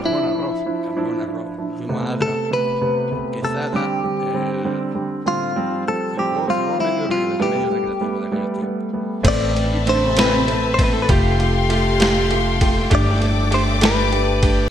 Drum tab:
CC |------|------|------|------|
RD |------|------|------|------|
SD |------|------|------|------|
BD |------|------|------|------|

CC |------|x-----|------|------|
RD |------|xxxxxx|xxxxxx|xxxxxx|
SD |------|---o--|---o--|---o--|
BD |------|o----o|o----o|o----o|